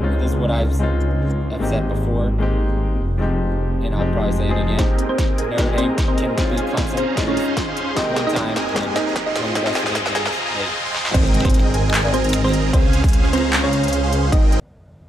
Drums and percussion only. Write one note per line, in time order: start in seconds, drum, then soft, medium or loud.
4.79 kick medium
4.79 snare soft
4.79 closed hi-hat medium
4.99 closed hi-hat medium
5.18 kick medium
5.18 snare soft
5.18 closed hi-hat medium
5.38 closed hi-hat medium
5.58 kick loud
5.58 snare medium
5.58 closed hi-hat medium
5.78 closed hi-hat medium
5.98 kick medium
5.98 snare medium
5.98 closed hi-hat medium
6.18 closed hi-hat medium
6.38 kick medium
6.38 snare medium
6.38 closed hi-hat medium
6.57 closed hi-hat medium
6.77 kick medium
6.77 snare medium
6.77 closed hi-hat medium
6.97 closed hi-hat medium
7.17 kick loud
7.17 snare medium
7.17 closed hi-hat medium
7.37 closed hi-hat medium
7.57 kick medium
7.57 snare medium
7.57 closed hi-hat medium
7.77 closed hi-hat medium
7.97 kick loud
7.97 snare medium
7.97 closed hi-hat medium
8.16 snare medium
8.16 closed hi-hat medium
8.36 kick medium
8.36 snare medium
8.36 closed hi-hat medium
8.56 snare medium
8.56 closed hi-hat medium
8.76 kick loud
8.76 snare medium
8.76 closed hi-hat medium
8.96 snare medium
8.96 closed hi-hat medium
9.16 kick loud
9.16 snare medium
9.16 closed hi-hat medium
9.36 snare medium
9.36 closed hi-hat medium
9.55 kick loud
9.55 snare medium
9.55 closed hi-hat medium
9.66 snare medium
9.75 snare loud
9.75 closed hi-hat medium
9.86 snare medium
9.95 kick loud
9.95 snare loud
9.95 closed hi-hat medium
10.06 snare medium
10.15 snare loud
10.15 closed hi-hat medium
10.26 snare medium
10.95 snare medium
11.05 snare medium
11.14 kick loud
11.14 closed hi-hat medium
11.14 crash loud
11.34 closed hi-hat medium
11.45 kick loud
11.45 closed hi-hat soft
11.50 closed hi-hat medium
11.54 closed hi-hat medium
11.74 closed hi-hat medium
11.94 clap loud
11.94 closed hi-hat medium
12.14 closed hi-hat medium
12.24 closed hi-hat soft
12.29 closed hi-hat medium
12.34 closed hi-hat medium
12.54 closed hi-hat medium
12.73 kick loud
12.73 closed hi-hat medium
12.93 closed hi-hat medium
13.04 kick loud
13.04 closed hi-hat soft
13.09 closed hi-hat medium
13.13 closed hi-hat medium
13.33 closed hi-hat medium
13.53 clap loud
13.53 closed hi-hat medium
13.73 closed hi-hat medium
13.83 closed hi-hat soft
13.88 closed hi-hat medium
13.93 closed hi-hat medium
14.13 closed hi-hat medium
14.32 kick loud
14.32 closed hi-hat medium
14.52 closed hi-hat medium